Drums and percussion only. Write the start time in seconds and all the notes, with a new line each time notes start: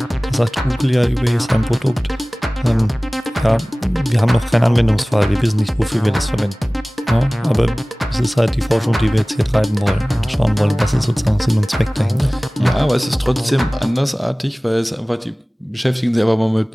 0.00 closed hi-hat, high conga
0.10 kick, closed hi-hat
0.24 cross-stick, closed hi-hat
0.34 open hi-hat, high conga
0.47 cross-stick, closed hi-hat
0.57 kick, clap, closed hi-hat, high conga
0.70 closed hi-hat
0.80 open hi-hat, high conga
0.93 closed hi-hat
1.03 kick, closed hi-hat
1.17 closed hi-hat, high conga
1.27 cross-stick, open hi-hat
1.40 closed hi-hat, high conga
1.50 kick, clap, closed hi-hat
1.63 closed hi-hat, high conga
1.73 open hi-hat
1.86 closed hi-hat, high conga
1.96 kick, closed hi-hat
2.10 cross-stick, closed hi-hat
2.20 open hi-hat, high conga
2.33 cross-stick, closed hi-hat
2.43 kick, clap, closed hi-hat, high conga
2.56 closed hi-hat
2.66 kick, clap, open hi-hat, high conga
2.79 closed hi-hat
2.90 kick, closed hi-hat
3.03 closed hi-hat, high conga
3.13 open hi-hat
3.26 cross-stick, closed hi-hat, high conga
3.36 kick, clap, closed hi-hat
3.49 closed hi-hat, high conga
3.59 open hi-hat
3.72 closed hi-hat, high conga
3.83 kick, closed hi-hat
3.96 cross-stick, closed hi-hat
4.06 open hi-hat, high conga
4.19 cross-stick, closed hi-hat
4.29 kick, clap, closed hi-hat, high conga
4.42 closed hi-hat
4.52 open hi-hat, high conga
4.65 closed hi-hat
4.76 kick, closed hi-hat
4.89 closed hi-hat, high conga
4.99 cross-stick, open hi-hat
5.12 closed hi-hat, high conga
5.22 kick, clap, closed hi-hat
5.35 closed hi-hat, high conga
5.45 open hi-hat
5.59 closed hi-hat, high conga
5.69 kick, closed hi-hat
5.82 cross-stick, closed hi-hat
5.92 open hi-hat, high conga
6.05 cross-stick, closed hi-hat
6.15 kick, clap, closed hi-hat, high conga
6.28 closed hi-hat
6.38 open hi-hat, high conga
6.51 closed hi-hat
6.62 kick, closed hi-hat
6.75 closed hi-hat, high conga
6.85 open hi-hat
6.98 cross-stick, closed hi-hat, high conga
7.08 kick, clap, closed hi-hat
7.21 closed hi-hat, high conga
7.31 open hi-hat
7.44 closed hi-hat, high conga
7.55 kick, closed hi-hat
7.68 cross-stick, closed hi-hat
7.78 open hi-hat, high conga
7.91 cross-stick, closed hi-hat
8.01 kick, clap, closed hi-hat, high conga
8.14 closed hi-hat
8.24 open hi-hat, high conga
8.38 closed hi-hat
8.48 kick, closed hi-hat
8.61 closed hi-hat, high conga
8.71 cross-stick, open hi-hat
8.84 closed hi-hat, high conga
8.94 kick, clap, closed hi-hat
9.07 closed hi-hat, high conga
9.17 open hi-hat
9.31 closed hi-hat, high conga
9.41 kick, closed hi-hat
9.54 cross-stick, closed hi-hat
9.64 open hi-hat, high conga
9.77 cross-stick, closed hi-hat
9.87 kick, clap, closed hi-hat, high conga
10.00 closed hi-hat
10.10 kick, clap, open hi-hat, high conga
10.24 closed hi-hat
10.34 kick, closed hi-hat
10.47 closed hi-hat, high conga
10.57 open hi-hat, high tom
10.70 cross-stick, closed hi-hat, high conga
10.80 kick, clap, closed hi-hat, mid tom
10.93 closed hi-hat, mid tom, high conga
11.03 mid tom, open hi-hat
11.17 kick, closed hi-hat, mid tom, high conga
11.27 kick, closed hi-hat
11.40 cross-stick, closed hi-hat
11.50 open hi-hat, high conga
11.63 cross-stick, closed hi-hat
11.73 kick, clap, closed hi-hat, high conga
11.86 closed hi-hat
11.96 open hi-hat, high conga
12.10 closed hi-hat
12.20 kick, closed hi-hat
12.33 closed hi-hat, high conga
12.43 cross-stick, open hi-hat
12.56 closed hi-hat, high conga
12.66 kick, clap, closed hi-hat
12.79 closed hi-hat, high conga
12.90 open hi-hat
13.03 closed hi-hat, high conga
13.13 kick, closed hi-hat
13.26 cross-stick, closed hi-hat
13.36 open hi-hat, high conga
13.49 cross-stick, closed hi-hat
13.59 kick, clap, closed hi-hat, high conga
13.72 closed hi-hat
13.83 open hi-hat, high conga
13.96 closed hi-hat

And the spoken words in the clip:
da sagt Google ja über ihr sein Produkt, ähm, ja, wir haben noch keinen Anwendungsfall, wir wissen nicht, wofür wir das verwenden. Ja, aber es ist halt die Forschung, die wir jetzt hier treiben wollen und schauen wollen, was ist sozusagen Sinn und Zweck dahinter. Ja, aber es ist trotzdem andersartig, weil es einfach die beschäftigen sich aber mal mit,